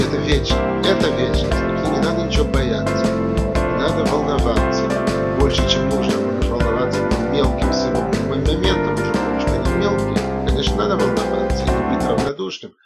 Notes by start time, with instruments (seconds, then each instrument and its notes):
Already playing: slap bass G1, grand piano B2 C3 E4 G4 C5, tonewheel organ E3 G3 D4 E4
0.02 tonewheel organ A4
0.32 tonewheel organ E4 G4 A#4, kick, closed hi-hat
0.50 slap bass C2, grand piano C3 A#3 E4 G4 C5, tonewheel organ E3 A#3 D4, kick, closed hi-hat
0.83 grand piano A#3 E4 G4 C5, snare, closed hi-hat
1.00 slap bass F1, tonewheel organ G4 D5, snare, closed hi-hat
1.05 tonewheel organ A#4
1.33 slap bass G1, kick, closed hi-hat
1.43 snare
1.51 slap bass F1, grand piano A3 E4 F4 C5, tonewheel organ C4 G4, kick, closed hi-hat
1.84 slap bass A1, tonewheel organ G3 A3 E5, closed hi-hat
2.02 slap bass C2, tonewheel organ A4, snare, closed hi-hat
2.35 tonewheel organ C4 B4, kick, closed hi-hat
2.54 slap bass G1, kick, closed hi-hat
2.86 grand piano A3 E4 F4 C5, snare, closed hi-hat
3.04 slap bass F1, tonewheel organ E4 A4 C5, snare, closed hi-hat
3.37 slap bass G1, kick, closed hi-hat
3.55 slap bass F1, tonewheel organ F3 A3 C4 F4 E5, grand piano A3 D4 F4 C5, kick, closed hi-hat
3.87 slap bass G1, closed hi-hat
4.05 slap bass A1, tonewheel organ G4, snare, closed hi-hat
4.39 tonewheel organ C4 F4 A4, kick, closed hi-hat
4.56 slap bass C2, grand piano C3 A3 C4 F4 C5, tonewheel organ A3 C4 F4, kick, closed hi-hat
4.89 grand piano G#3 C4 F4 D5, snare, closed hi-hat
4.96 grand piano A3
5.07 slap bass G1, tonewheel organ F4 A4 C5, snare, closed hi-hat
5.40 slap bass F1, kick, closed hi-hat
5.49 snare
5.58 slap bass G1, grand piano G2 G3 C4 E4 C5, tonewheel organ G3 C4 E4, kick, closed hi-hat
5.75 tonewheel organ G4
5.91 slap bass C2, closed hi-hat
6.00 tonewheel organ A4
6.07 slap bass G2, tonewheel organ G4, snare, closed hi-hat
6.41 tonewheel organ F4 B4 D5, kick, closed hi-hat
6.59 slap bass G1, grand piano G2 G3 D4 F4 B4, tonewheel organ A3 B3 F4, kick, closed hi-hat
6.93 grand piano G3 D4 F4 B4, snare, closed hi-hat
7.11 slap bass B1, tonewheel organ F4 B4 D5, kick, snare, closed hi-hat
7.44 slap bass C2, kick, closed hi-hat
7.61 slap bass C2, grand piano C3 G3 C4 D#4 B4, tonewheel organ C4 D4 E4 G4 B4, kick, closed hi-hat
7.69 grand piano E4
7.94 slap bass A1, closed hi-hat
8.12 slap bass G1, tonewheel organ A4, snare, closed hi-hat
8.45 tonewheel organ D4 F4 A#4, kick, closed hi-hat
8.63 slap bass G1, grand piano G2 G3 D4 F4 A#4, tonewheel organ A#3 F4 A4, kick, closed hi-hat
8.97 grand piano G3 D4 F4 A#4, closed hi-hat
9.14 slap bass C2, grand piano C3 A#3 D4 D#4 C5, tonewheel organ A#3 D4 E4 G4 A#4 D5, snare, closed hi-hat
9.21 grand piano E4
9.47 slap bass G1, kick, closed hi-hat
9.65 slap bass F1, tonewheel organ F3 G#3 C4 F4 G4, grand piano G#3 F4 G4 C5, kick, closed hi-hat
9.97 slap bass G#1, closed hi-hat
10.16 slap bass C2, tonewheel organ G#4, snare, closed hi-hat
10.48 tonewheel organ G#3 G4 B4, kick, closed hi-hat
10.67 slap bass B1, kick, closed hi-hat
10.99 grand piano G#3 F4 G4 B4, snare, closed hi-hat
11.17 slap bass B1, tonewheel organ C5 G5, snare, closed hi-hat
11.50 slap bass C2, kick, closed hi-hat
11.59 snare
11.67 slap bass D2, grand piano D3 A3 D4 F#4 C5, tonewheel organ F#3 C4 E4 F#4 A4 C5, kick, closed hi-hat
12.00 slap bass B1, closed hi-hat
12.17 slap bass A1, tonewheel organ A4 C5 F#5, snare, closed hi-hat